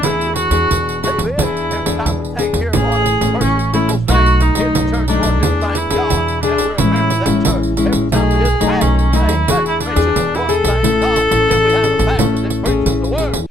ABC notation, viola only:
X:1
M:4/4
L:1/16
Q:1/4=89
K:A
V:1 name="Viola"
E2 F4 F2 E4 z4 | G4 C2 E2 F2 ^D4 =D2- | D2 E4 D2 E4 z4 | G4 C2 E2 F E D3 E A2- |
A12 z4 |]